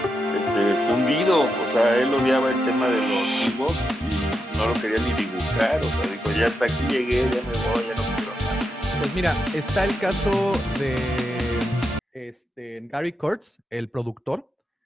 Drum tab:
HH |----------------|----------------|x-oxxxoxxxoxx-ox|x-oxxxoxxxoxx-ox|
SD |----------------|----------------|o---o---o---o---|o---o---o---o---|
T2 |----------------|----------------|----------------|----------------|
BD |----------------|----------------|o---o---o---o---|o---o---o-o-o---|

HH |x-oxxxoxxxoxx-ox|x-oxxxoxxxoxx-ox|x-oxxxoxxxoxx-ox|
SD |o---o---o---o---|o---o---o---o---|o-o-o-o-o-o-o-o-|
T2 |----------------|----------------|o------------o--|
BD |o---o---o---o---|o---o---o-o-o---|o---o---o---o---|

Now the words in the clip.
este, fundido. O sea, él odiaba el tema de los Ewoks y no lo quería ni dibujar. O sea, dijo, ya hasta aquí llegué, ya me voy, ya no quiero nada. Pues mira, está el caso de este, Gary Kurtz, el productor,